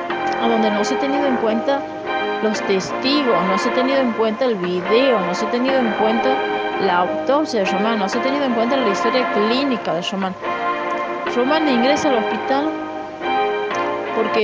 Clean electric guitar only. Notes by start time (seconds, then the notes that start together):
0.09 F3 F4
0.67 G#3 G#4
0.79 G#3 G#4
1.14 F3 F4
1.48 D#4 D#5
2.04 F3 F4
2.20 G#3 G#4
5.68 F3 F4
6.23 G#3 G#4
6.37 G#3 G#4
6.73 F3 F4
7.06 D#4 D#5
7.64 F3 F4
7.77 G#3 G#4
11.26 F3 F4
11.84 G#3 G#4
11.95 G#3 G#4
12.30 F3 F4
12.64 D#4 D#5
13.20 F3 F4
13.36 G#3 G#4